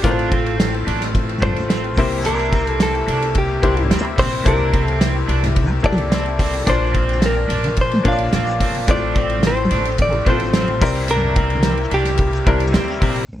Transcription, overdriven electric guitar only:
\new Staff \with { instrumentName = "Overdriven electric guitar" } { \time 4/4 \key c \mixolydian \tempo 4 = 109 d'8 c'8. r16 d'16 r8. d'16 r16 c'16 r16 c'16 r16 | d'8 c'8. r16 d'16 r8. d'16 r16 c'16 r16 c'16 r16 | d'8 c'8. r16 d'16 r8. d'16 r16 c'16 r16 c'16 r16 | d'8 c'8. r16 d'16 r8. d'16 r16 c'16 r16 c'16 r16 |
d'8 c'8. r16 d'16 r8. d'16 r16 c'16 r16 c'16 r16 | d'8 c'8. r16 d'16 r8. d'16 r16 c'16 r16 c'16 r16 | }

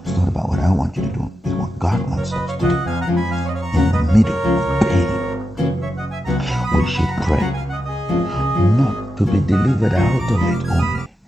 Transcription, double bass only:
\new Staff \with { instrumentName = "Double bass" } { \clef bass \time 4/4 \key fis \minor \tempo 4 = 131 fis,,8 r8 cis,8 r8 fis,,8 r8 cis,8 r8 | \key fis \major fis,,4. cis,8 eis,8 eis,4. | fis,,4. cis,8 cis,8 gis,,4. | fis,,4. cis,8 b,,8 fis,,4. |
cis,4. gis,,8 cis,8 gis,,4. | fis,,4. cis,8 ais,,8 eis,,4. | }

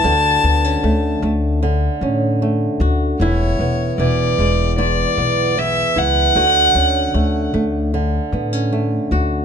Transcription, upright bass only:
\new Staff \with { instrumentName = "Upright bass" } { \clef bass \time 4/4 \key d \lydian \tempo 4 = 76 d,8 d,8 d,8 d,4 a,4 d,8 | e,,8 e,,8 e,,8 e,,4 b,,4 cis,8 | d,8 d,8 d,8 d,4 a,4 d,8 | }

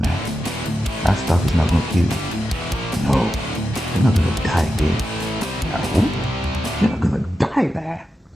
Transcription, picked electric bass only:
\new Staff \with { instrumentName = "Picked electric bass" } { \clef bass \time 4/4 \key d \minor \tempo 4 = 145 d,,8 d,,8 e,,8 d,,8 a,,8 c,8 d,,8 d,,8 | e,,8 d,,8 g,,8 d,,8 e,,8 bes,,8 d,,8 a,,8 | d,,8 d,,8 e,,8 d,,8 a,,8 c,8 d,,8 d,,8 | a,,4 c,8 f,,8 g,,4 c,4 |
d,,8 r2. r8 | }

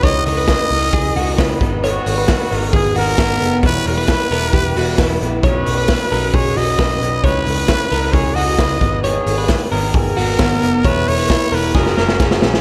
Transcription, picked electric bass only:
\new Staff \with { instrumentName = "Picked electric bass" } { \clef bass \time 4/4 \key gis \minor \tempo 4 = 133 cis,8 cis,8. r16 cis,8 cis,8 cis,8 cis,8 gis,,8~ | gis,,8 gis,,8. r16 gis,,8 gis,,8 gis,,8 gis,,8 fis,,8 | e,,8 e,,8. r16 e,,8 e,,8 e,,8 e,,8 ais,,8 | b,,8 b,,8. r16 b,,8 b,,8 b,,8 b,,8 b,,8 |
cis,8 cis,8. r16 cis,8 cis,8 cis,8 cis,8 gis,,8~ | gis,,8 gis,,8. r16 gis,,8 gis,,8 gis,,8 gis,,8 fis,,8 | e,,8 e,,8. r16 e,,8 fis,,8 fis,,8 fis,,8 ais,,8 | }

